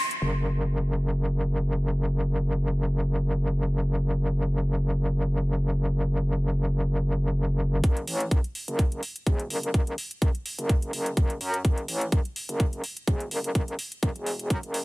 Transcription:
0.11 closed hi-hat
0.22 wobble bass F#1
7.84 wobble bass F#1, kick, closed hi-hat
7.97 closed hi-hat
8.07 wobble bass A1, open hi-hat
8.20 closed hi-hat
8.31 wobble bass F#1, kick, closed hi-hat
8.44 closed hi-hat
8.55 open hi-hat
8.68 wobble bass F#1, closed hi-hat
8.79 kick, closed hi-hat
8.92 closed hi-hat
9.03 open hi-hat
9.16 closed hi-hat
9.27 wobble bass E1, kick, closed hi-hat
9.39 closed hi-hat
9.50 wobble bass F#1, open hi-hat
9.63 closed hi-hat
9.74 kick, closed hi-hat
9.87 closed hi-hat
9.98 open hi-hat
10.11 closed hi-hat
10.22 wobble bass F#1, kick, closed hi-hat
10.35 closed hi-hat
10.46 open hi-hat
10.58 wobble bass F#1, closed hi-hat
10.69 kick, closed hi-hat
10.82 closed hi-hat
10.93 wobble bass F#1, open hi-hat
11.06 closed hi-hat
11.17 kick, closed hi-hat
11.30 closed hi-hat
11.41 wobble bass F#2, open hi-hat
11.54 closed hi-hat
11.65 wobble bass F#1, kick, closed hi-hat
11.78 closed hi-hat
11.88 wobble bass A1, open hi-hat
12.01 closed hi-hat
12.12 wobble bass F#1, kick, closed hi-hat
12.25 closed hi-hat
12.36 open hi-hat
12.49 wobble bass F#1, closed hi-hat
12.60 kick, closed hi-hat
12.73 closed hi-hat
12.84 open hi-hat
12.97 closed hi-hat
13.07 wobble bass E1, kick, closed hi-hat
13.20 closed hi-hat
13.31 wobble bass F#1, open hi-hat
13.44 closed hi-hat
13.55 kick, closed hi-hat
13.68 closed hi-hat
13.79 open hi-hat
13.92 closed hi-hat
14.03 wobble bass F#1, kick, closed hi-hat
14.16 wobble bass E1, closed hi-hat
14.26 open hi-hat
14.39 closed hi-hat
14.50 wobble bass F#2, kick, closed hi-hat
14.63 wobble bass F#1, closed hi-hat
14.74 open hi-hat

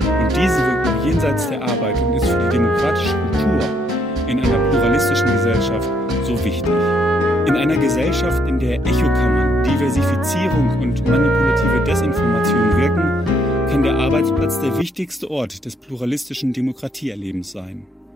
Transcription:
Already playing: harp D#4
0.00 upright bass C2, nylon-string guitar C3 G#3 A#3 E4, harp C4, vibraphone D#4 G#4 A#4 D#5, alto flute D#4, kick, cross-stick, snare
0.29 alto flute F#4, snare
0.56 upright bass C2, snare
0.84 nylon-string guitar G#3 A#3, alto flute E4, kick, cross-stick, snare
1.11 upright bass G#1, nylon-string guitar C3, alto flute D#4, kick, snare
1.40 snare
1.66 nylon-string guitar G#3 A#3 E4, harp A#3, cross-stick, snare
1.94 upright bass C2, kick, snare
2.22 upright bass F2, nylon-string guitar F3 C4 D#4 G#4, harp G#3, alto flute F4, vibraphone G#4 C5 D#5, kick, snare
2.50 alto flute G#4, snare
2.77 upright bass F2, cross-stick, snare
3.04 nylon-string guitar A3 C4 F#4, alto flute G4, kick, snare
3.30 upright bass D2, nylon-string guitar D3, vibraphone F#4 A4 C5, kick, snare
3.34 harp A3, alto flute F#4, vibraphone E5
3.60 cross-stick, snare
3.88 nylon-string guitar A3 C4 F#4, harp C4, snare
4.15 upright bass D2, kick, snare
4.40 upright bass G1, nylon-string guitar G2 F3 A#3 C#4, harp A#3, vibraphone G4 A#4, kick, cross-stick, snare
4.45 alto flute G4, vibraphone C#5 F5
4.71 alto flute F4, snare
4.99 upright bass G2, snare
5.26 nylon-string guitar G3 A#3 E4, kick, cross-stick, snare
5.51 upright bass C2, nylon-string guitar C3, harp G3, vibraphone G4 A#4, kick, snare
5.56 alto flute E4, vibraphone C5 E5
5.81 snare
6.09 upright bass C2, nylon-string guitar G3 A#3 E4, harp C4, cross-stick, snare
6.37 upright bass E2, kick, snare
6.64 upright bass F2, nylon-string guitar F3 A#3 D#4 G#4, harp C4, vibraphone G#4 A#4 D#5, alto flute G#4
7.19 nylon-string guitar A#3 D#4 G#4, harp D#4
7.47 upright bass C2, alto flute F4
7.75 upright bass C2, nylon-string guitar C3 A#3 D#4 G#4, alto flute D#4
8.01 nylon-string guitar A#3 D#4 G#4, alto flute F4
8.29 upright bass C2
8.83 upright bass B1, nylon-string guitar B2 A3 C#4 D#4, harp B3, vibraphone F#4 A4 C#5, alto flute F#4
8.89 vibraphone D#5
9.68 upright bass F#2, nylon-string guitar A3 C#4 D#4, alto flute D#4
9.95 upright bass F#2, nylon-string guitar F#3, alto flute C#4
10.23 alto flute D#4
10.50 upright bass B1, nylon-string guitar A3 C#4 D#4
11.03 upright bass A#1, nylon-string guitar A#2 G#3 C#4 D#4, vibraphone G#4 C5, alto flute A#4
11.08 harp C#4, vibraphone C#5 D#5
11.61 nylon-string guitar G#3 C#4 D#4
11.88 upright bass F2, alto flute G4
12.15 upright bass F2, nylon-string guitar F3, alto flute G#4
12.44 nylon-string guitar G#3 C#4 D#4
12.71 upright bass F2
12.97 alto flute F4
13.23 upright bass C2, harp C4, vibraphone E4 G4, alto flute G4
13.27 nylon-string guitar C3 G#3 A#3 E4, vibraphone A#4 E5
13.82 harp E4
14.09 upright bass G2, nylon-string guitar A#3 E4, alto flute E4
14.36 upright bass G2, harp E4, alto flute G4

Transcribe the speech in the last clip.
Und diese wirkt auch jenseits der Arbeit und ist für die demokratische Kultur in einer pluralistischen Gesellschaft so wichtig. In einer Gesellschaft, in der Echokammern, Diversifizierung und manipulative Desinformation wirken, kann der Arbeitsplatz der wichtigste Ort des pluralistischen Demokratieerlebens sein.